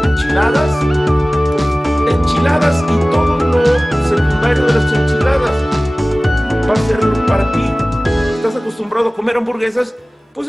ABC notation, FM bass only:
X:1
M:4/4
L:1/8
Q:1/4=116
K:Dlyd
V:1 name="FM bass" clef=bass
D,, D,, D,, D,, D,, D,, C,, D,, | E,, E,, E,, E,, E,, E,, D,, C,, | D,, D,, D,, D,, D,, D,, C,, G,,, | A,,, A,,, A,,, A,,, A,,, A,,, G,,, E,,, |
z8 |]